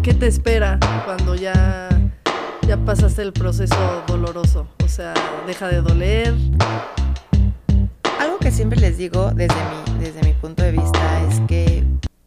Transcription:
0.10 fingered electric bass C2, kick, closed hi-hat
0.46 fingered electric bass C2, closed hi-hat
0.82 fingered electric bass A2, clap, closed hi-hat
1.18 fingered electric bass C2, closed hi-hat
1.37 closed hi-hat
1.55 fingered electric bass G2, kick, closed hi-hat
1.91 fingered electric bass G2, kick, closed hi-hat
2.27 clap, closed hi-hat
2.63 fingered electric bass A1, kick, closed hi-hat
2.99 kick, closed hi-hat
3.36 fingered electric bass A1, closed hi-hat
3.72 fingered electric bass F#2, clap, closed hi-hat
4.08 fingered electric bass A1, closed hi-hat
4.27 closed hi-hat
4.44 kick, closed hi-hat
4.80 kick, closed hi-hat
5.16 clap, closed hi-hat
5.52 closed hi-hat
5.71 fingered electric bass C2
5.88 fingered electric bass C2, kick, closed hi-hat
6.25 fingered electric bass C2, closed hi-hat
6.61 fingered electric bass A2, clap, closed hi-hat
6.97 fingered electric bass C2, closed hi-hat
7.16 closed hi-hat
7.33 fingered electric bass G2, kick, closed hi-hat
7.69 fingered electric bass G2, kick, closed hi-hat
8.06 clap, closed hi-hat
8.41 fingered electric bass A1, kick, closed hi-hat
8.78 kick, closed hi-hat
9.14 fingered electric bass A1, closed hi-hat
9.50 fingered electric bass F#2, clap, closed hi-hat
9.86 fingered electric bass A1, closed hi-hat
10.05 closed hi-hat
10.22 kick, closed hi-hat
10.58 fingered electric bass A1, kick, closed hi-hat
10.77 fingered electric bass E2
10.95 clap, closed hi-hat
11.31 fingered electric bass A2, closed hi-hat
11.50 fingered electric bass E2
11.67 fingered electric bass C2, kick, closed hi-hat
12.03 fingered electric bass C2, closed hi-hat

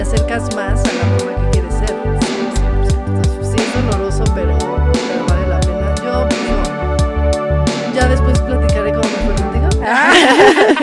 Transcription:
Already playing: analog synth pad B3 D4 G4, analog synth lead C#5
0.00 analog synth bass G1
0.17 analog synth lead D5, kick, closed hi-hat
0.34 analog synth bass G1
0.51 closed hi-hat
0.68 analog synth bass G1
0.85 analog synth lead B4, snare, closed hi-hat
1.02 analog synth bass G2
1.19 closed hi-hat
1.36 analog synth bass G1
1.53 analog synth lead A4, kick, closed hi-hat
1.70 analog synth bass G1
1.87 closed hi-hat
2.05 analog synth bass G1
2.22 analog synth lead G4, snare, closed hi-hat
2.56 analog synth bass G1, closed hi-hat
2.73 analog synth bass G1
2.90 kick, closed hi-hat
3.07 analog synth bass G2
3.24 kick, closed hi-hat
3.41 analog synth bass G1
3.58 snare, closed hi-hat
3.75 analog synth bass G1
3.92 analog synth lead G4, kick, closed hi-hat
4.09 analog synth bass G1
4.26 analog synth pad D3 A4 F#5, analog polysynth F#3 A3 D4 F#4 A4, analog synth lead A4, kick, closed hi-hat
4.43 analog synth bass D2
4.60 analog synth lead B4, closed hi-hat
4.77 analog synth bass D2
4.94 snare, closed hi-hat
5.28 analog synth bass D2, analog synth lead C#5, kick, closed hi-hat
5.45 analog synth bass D2
5.62 analog synth lead D5, kick, closed hi-hat
5.80 analog synth bass D2
5.97 closed hi-hat
6.14 analog synth bass D2
6.31 snare, closed hi-hat
6.48 analog synth bass D1
6.65 analog polysynth F#3 A3 D4 F#4 A4, closed hi-hat
6.82 analog synth bass D2
6.99 analog polysynth F#3 A3 D4 F#4 A4, analog synth lead D5, kick, closed hi-hat
7.16 analog synth bass D2
7.33 closed hi-hat
7.50 analog synth bass D2
7.67 snare, closed hi-hat
8.01 analog synth bass D2, analog synth lead C#5, closed hi-hat
8.18 analog synth bass D2
8.35 analog synth lead D5, kick, closed hi-hat
8.52 analog synth bass D2
8.69 kick, closed hi-hat
8.86 analog synth bass D2
9.03 snare, closed hi-hat
9.20 analog synth bass D1
9.37 analog polysynth F#3 A3 D4 F#4 A4, analog synth lead G4, kick, closed hi-hat
9.54 analog synth bass D2
9.71 analog polysynth A2 E3 A3 C#4 E4 A4, analog synth pad A3 C#4 E4, analog synth lead A4, kick, closed hi-hat

